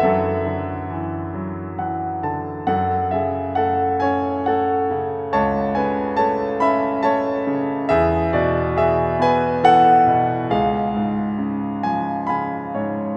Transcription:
<<
  \new Staff \with { instrumentName = "Grand piano" } { \time 6/8 \key fis \minor \tempo 4. = 46 << { e''4 r2 | fis''8 e''8 fis''8 gis''8 fis''8 r8 | a''8 gis''8 a''8 b''8 a''8 r8 | e''8 d''8 e''8 gis''8 fis''4 |
eis''4. gis''8 b''4 | } \\ { a'4 r2 | a'8 gis'8 a'8 cis''8 a'8 r8 | cis''8 b'8 cis''8 e''8 cis''8 r8 | gis'8 fis'8 gis'8 b'8 a'4 |
gis'2 gis''4 | } >> }
  \new Staff \with { instrumentName = "Grand piano" } { \clef bass \time 6/8 \key fis \minor <fis, d e fis>8 d8 e8 fis8 <e fis''>8 <d a''>8 | fis,8 cis8 a8 cis'8 a8 cis8 | cis,8 cis8 a8 cis'8 a8 cis8 | e,8 b,8 e8 b8 e8 b,8 |
cis,8 gis,8 cis8 eis8 <cis eis''>8 <gis, cis''>8 | }
>>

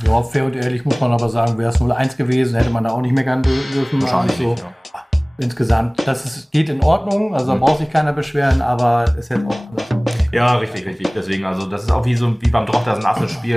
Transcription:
\new DrumStaff \with { instrumentName = "Drums" } \drummode { \time 6/8 \tempo 4. = 71 <hh bd>8 hh8 hh8 <hh sn>8 hh8 hh8 | <hh bd>8 hh8 hh8 <hh bd sn>8 hh8 hh8 | <cymc bd>8 hh8 hh8 <hh sn>8 hh8 hh8 | <hh bd>8 hh8 <hh bd>8 <hh sn>8 hh8 hh8 |
<hh bd>8 hh8 hh8 <hh sn>8 hh8 hh8 | <hh bd>8 hh8 <hh bd>8 tommh16 sn8 sn16 tomfh16 sn16 | <hh bd>8 hh8 hh8 <hh sn>8 hh8 hh8 | <hh bd>8 hh8 <hh bd>8 <hh sn>8 hh8 hh8 | }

